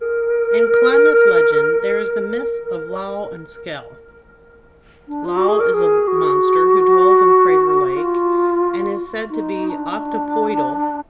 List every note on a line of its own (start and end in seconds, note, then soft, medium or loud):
0.00 2.95 A#4 medium
5.08 5.27 D4 medium
5.25 5.38 F4 medium
5.37 5.50 F#4 medium
5.48 5.61 G#4 medium
5.60 5.75 A#4 medium
5.74 6.09 G#4 medium
6.08 7.98 F#4 medium
7.96 9.03 F4 medium
9.30 9.71 D#4 medium
9.70 11.03 D4 medium